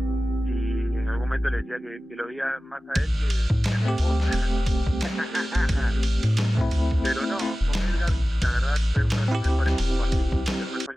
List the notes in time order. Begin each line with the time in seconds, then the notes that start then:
Already playing: A1 E3 G3 C4 E4 G4
2.95 A1, kick, ride
3.30 ride
3.50 A2, kick
3.64 snare, ride
3.82 A3 C4
3.88 G4
3.98 D2, ride
4.20 snare
4.32 E1, ride
4.66 kick, ride
4.86 C2, kick
5.01 snare, ride
5.35 ride
5.55 A1, ride
5.69 A1, kick, ride
6.03 ride
6.23 A2, ride
6.37 snare, ride
6.55 A3 C4, kick
6.61 E4
6.71 D2, ride
6.91 kick
7.05 ride
7.39 A3 C4 E4, ride
7.60 E1
7.73 snare, ride
7.95 A1
8.07 kick, ride
8.42 A1, kick, ride
8.76 ride
8.96 A2, kick
9.10 snare, ride
9.28 C4 E4
9.35 G4
9.44 D2, ride
9.66 snare
9.78 E1, ride
10.12 kick, ride
10.32 C2, kick
10.46 snare, ride
10.80 ride